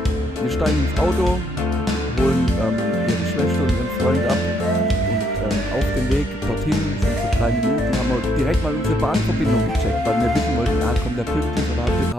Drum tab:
HH |x-xxx-xxx-xxx-ox|x-xxx-xxx-xxx-ox|x-xxx-xxx-xxx-ox|x-xxx-xxx-xxx-ox|
SD |----o-------o---|----o-------o---|----o-------o---|----o-------o---|
BD |o-----o-o-----o-|o-------o-------|o-----o-o-----o-|o-------o-------|

HH |x-xxx-xxx-xxx-ox|
SD |----o-------o---|
BD |o-----o-o-----o-|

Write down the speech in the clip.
Wir steigen ins Auto, holen ähm, ihre Schwester und ihren Freund ab und ähm, auf dem Weg dorthin, das sind so drei Minuten, haben wir direkt mal unsere Bahnverbindung gecheckt, weil wir wissen wollten, ah, kommt er pünktlich oder hat, hat er